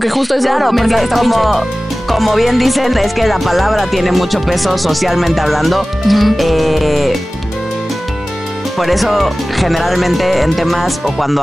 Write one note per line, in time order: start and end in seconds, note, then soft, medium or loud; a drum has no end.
0.41 0.80 G4 medium
0.78 1.22 F1 medium
0.78 1.72 F3 medium
0.78 1.15 A3 soft
0.78 0.96 E4 soft
0.78 1.16 G4 soft
0.78 0.96 A4 medium
0.78 1.15 B4 medium
0.78 kick medium
0.78 ride medium
0.97 1.15 E4 soft
0.97 1.49 B4 medium
0.97 snare soft
0.97 ride medium
1.15 2.10 A3 medium
1.15 1.24 E4 soft
1.15 1.53 A4 medium
1.15 snare loud
1.15 ride medium
1.24 2.09 G4 soft
1.35 1.42 C2 medium
1.35 ride medium
1.44 1.96 A1 medium
1.44 kick medium
1.53 1.73 B4 medium
1.53 1.92 C5 medium
1.53 ride medium
1.72 1.91 E3 medium
1.72 2.10 C5 medium
1.72 ride soft
1.90 2.10 F3 soft
1.90 2.30 B4 medium
1.90 snare medium
1.90 ride medium
2.10 2.69 G1 medium
2.10 3.97 G3 medium
2.10 2.28 A4 medium
2.10 5.11 A4 medium
2.10 kick medium
2.10 ride medium
2.19 snare soft
2.28 2.48 F4 soft
2.28 2.68 A4 medium
2.28 2.65 C5 medium
2.28 ride medium
2.47 3.79 C4 medium
2.47 3.03 F4 soft
2.47 ride soft
2.65 3.03 C5 medium
2.65 3.03 D5 medium
2.65 snare medium
2.65 ride medium
2.75 snare soft
2.84 ride soft
2.94 3.16 G1 medium
2.94 kick medium
3.03 3.59 D3 medium
3.03 3.22 F4 soft
3.03 3.38 A4 medium
3.03 3.22 F5 medium
3.03 ride medium
3.22 3.52 G1 medium
3.22 3.58 F4 medium
3.22 3.59 A4 medium
3.22 kick medium
3.22 ride soft
3.41 3.81 A4 medium
3.41 snare medium
3.41 ride medium
3.59 3.74 C2 medium
3.59 4.53 C3 medium
3.59 5.15 G4 medium
3.59 3.78 C5 medium
3.59 kick medium
3.59 ride soft
3.78 4.23 C2 medium
3.78 3.98 E4 medium
3.78 4.16 B4 medium
3.78 3.99 B4 medium
3.78 ride medium
3.97 5.66 G3 medium
3.97 4.54 E4 medium
3.97 4.54 G4 medium
3.97 ride soft
4.15 4.52 A4 medium
4.15 snare medium
4.15 ride medium
4.33 4.41 G2 medium
4.33 ride medium
4.43 4.95 E2 medium
4.43 kick medium
4.52 5.07 C3 medium
4.52 4.72 E4 medium
4.52 4.84 G4 medium
4.52 4.71 B4 medium
4.52 ride medium
4.62 snare soft
4.71 5.48 E4 soft
4.71 5.08 C5 medium
4.71 ride medium
4.83 5.10 A4 medium
4.89 snare medium
4.89 ride medium
5.08 5.23 C2 medium
5.08 5.27 C3 medium
5.08 5.26 A4 medium
5.08 5.29 A4 medium
5.08 5.32 C5 medium
5.08 ride medium
5.26 5.79 C2 medium
5.26 6.21 C3 medium
5.26 8.09 A4 medium
5.26 5.65 C5 medium
5.26 kick loud
5.26 ride medium
5.31 5.50 D5 medium
5.46 5.65 E4 soft
5.46 5.69 A#4 medium
5.46 ride medium
5.64 7.16 G3 soft
5.64 5.75 E4 soft
5.64 6.01 D5 medium
5.64 snare loud
5.64 ride medium
5.68 5.86 C5 medium
5.75 6.78 G4 soft
5.84 6.43 D5 medium
5.84 ride soft
5.93 6.15 C2 medium
5.93 kick medium
6.02 6.21 E5 medium
6.02 ride medium
6.12 snare soft
6.21 6.51 C2 medium
6.21 6.76 C3 soft
6.21 6.40 E4 soft
6.21 6.58 A4 medium
6.21 kick medium
6.21 ride soft
6.39 6.76 E4 soft
6.39 6.78 G4 medium
6.39 snare medium
6.39 ride medium
6.49 kick medium
6.58 6.74 E2 medium
6.58 6.76 C5 medium
6.58 snare soft
6.76 7.22 F2 medium
6.76 7.72 F3 medium
6.76 7.17 G4 soft
6.76 6.96 A4 medium
6.76 7.13 B4 medium
6.76 kick medium
6.76 ride medium
6.96 8.07 E4 soft
6.96 ride medium
7.14 8.08 A3 medium
7.14 8.12 G4 soft
7.14 7.52 A4 medium
7.14 snare medium
7.14 ride medium
7.33 7.41 C2 medium
7.33 ride soft
7.43 7.95 A2 medium
7.43 kick medium
7.52 7.71 B4 medium
7.52 7.88 C5 medium
7.52 ride medium
7.71 7.89 E3 medium
7.71 8.08 C5 medium
7.71 ride medium
7.89 8.09 F3 soft
7.89 8.28 B4 medium
7.89 snare medium
7.89 ride medium
8.08 8.68 G2 medium
8.08 9.20 G3 medium
8.08 8.27 A4 medium
8.08 11.08 A4 medium
8.08 kick medium
8.08 ride soft
8.27 8.45 F4 soft
8.27 8.66 A4 medium
8.27 8.65 C5 medium
8.27 ride medium
8.46 9.59 C4 medium
8.46 9.02 F4 soft
8.46 ride medium
8.64 9.04 C5 medium
8.64 9.01 D5 medium
8.64 snare medium
8.64 ride medium
8.84 ride soft
8.92 9.22 G2 medium
8.92 kick medium
9.02 9.57 F4 soft
9.02 9.40 A4 medium
9.02 9.21 F5 medium
9.02 ride medium
9.20 9.50 C#2 medium
9.20 9.40 A3 medium
9.20 9.58 A4 medium
9.20 kick medium
9.20 ride soft
9.30 snare soft
9.39 9.59 B3 soft
9.39 9.78 G4 medium
9.39 snare medium
9.39 ride medium
9.58 9.73 C2 medium
9.58 10.51 C3 medium
9.58 9.77 E4 soft
9.58 9.76 C5 medium
9.58 kick medium
9.58 ride soft
9.76 10.22 C2 medium
9.76 10.52 E4 medium
9.76 9.97 A4 medium
9.76 10.13 B4 medium
9.76 ride medium
9.95 11.08 G3 medium
9.95 10.69 G4 soft
9.95 10.54 B4 medium
9.95 ride medium
10.14 10.51 A4 medium
10.14 snare medium
10.14 ride medium
10.33 10.41 G2 medium
10.33 ride soft
10.42 10.94 E2 medium
10.42 kick medium
10.51 11.06 C3 medium
10.51 11.06 E4 soft
10.51 10.70 B4 medium
10.51 10.92 C5 medium
10.51 ride medium
10.70 11.06 G4 soft
10.70 11.06 C5 medium
10.70 ride soft
10.88 11.10 D4 medium
10.88 snare medium
10.88 ride medium
11.07 11.21 C2 medium
11.07 11.21 C3 medium
11.07 11.21 G3 medium
11.07 11.21 E4 medium
11.07 11.21 A4 medium
11.07 ride medium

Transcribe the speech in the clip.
que justo eso Claro, porque está pinche. Como, bien dicen, es que la palabra tiene mucho peso socialmente hablando. Eh, por eso, generalmente en temas o cuando